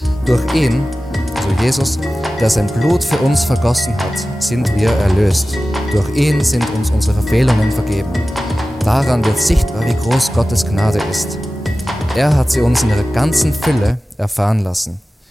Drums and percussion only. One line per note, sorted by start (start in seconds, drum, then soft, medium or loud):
0.05 closed hi-hat medium
0.27 cabasa medium
0.27 claves medium
0.49 clap loud
0.49 closed hi-hat medium
0.62 claves medium
0.71 cabasa medium
0.93 closed hi-hat medium
1.14 kick loud
1.14 cabasa medium
1.14 claves medium
1.28 closed hi-hat medium
1.37 clap loud
1.37 closed hi-hat medium
1.50 kick loud
1.50 closed hi-hat soft
1.58 clap medium
1.58 cabasa medium
1.80 kick loud
1.80 closed hi-hat medium
2.02 cabasa medium
2.02 claves medium
2.24 clap loud
2.24 closed hi-hat medium
2.38 claves medium
2.46 cabasa medium
2.68 closed hi-hat medium
2.81 claves medium
2.90 kick loud
2.90 cabasa medium
3.03 closed hi-hat medium
3.12 clap loud
3.12 closed hi-hat medium
3.26 closed hi-hat soft
3.34 cabasa medium
3.56 closed hi-hat medium
3.78 cabasa medium
3.78 claves medium
4.00 clap loud
4.00 closed hi-hat medium
4.13 claves medium
4.22 closed hi-hat soft
4.22 cabasa medium
4.44 closed hi-hat medium
4.65 kick loud
4.65 cabasa medium
4.65 claves medium
4.79 closed hi-hat medium
4.88 clap loud
4.88 closed hi-hat medium
5.00 kick loud
5.00 closed hi-hat soft
5.09 clap medium
5.09 cabasa medium
5.31 kick loud
5.31 closed hi-hat medium
5.31 crash medium
5.53 cabasa medium
5.53 claves medium
5.75 clap loud
5.75 closed hi-hat medium
5.88 claves medium
5.96 cabasa medium
6.18 closed hi-hat medium
6.31 claves medium
6.40 kick loud
6.40 cabasa medium
6.54 closed hi-hat medium
6.62 clap loud
6.62 closed hi-hat medium
6.75 closed hi-hat soft
6.84 cabasa medium
7.06 closed hi-hat medium
7.27 cabasa medium
7.27 claves medium
7.49 clap loud
7.49 closed hi-hat medium
7.62 claves medium
7.71 cabasa medium
7.92 closed hi-hat medium
8.15 kick loud
8.15 cabasa medium
8.15 claves medium
8.28 closed hi-hat medium
8.37 clap loud
8.37 closed hi-hat medium
8.50 kick loud
8.50 closed hi-hat soft
8.58 clap medium
8.58 cabasa medium
8.81 kick loud
8.81 closed hi-hat medium
9.02 cabasa medium
9.02 claves medium
9.24 clap loud
9.24 closed hi-hat medium
9.38 claves medium
9.46 cabasa medium
9.68 closed hi-hat medium
9.82 claves medium
9.90 kick loud
9.90 cabasa medium
10.03 closed hi-hat medium
10.12 clap loud
10.12 closed hi-hat medium
10.25 closed hi-hat soft
10.34 cabasa medium
10.55 closed hi-hat medium
10.78 cabasa medium
10.78 claves medium
11.00 clap loud
11.00 closed hi-hat medium
11.13 claves medium
11.21 cabasa medium
11.43 closed hi-hat medium
11.66 kick loud
11.66 cabasa medium
11.66 claves medium
11.79 closed hi-hat medium
11.88 clap loud
11.88 closed hi-hat medium
12.01 kick loud
12.01 closed hi-hat soft
12.10 clap medium
12.10 cabasa medium
12.31 kick loud
12.31 closed hi-hat medium
12.54 cabasa medium
12.54 claves medium
12.76 clap loud
12.76 closed hi-hat medium
12.89 claves medium
12.98 cabasa medium
13.19 closed hi-hat medium
13.33 claves medium
13.41 kick loud
13.41 cabasa medium
13.54 closed hi-hat medium
13.63 clap loud
13.63 closed hi-hat medium
13.77 closed hi-hat soft
13.85 cabasa medium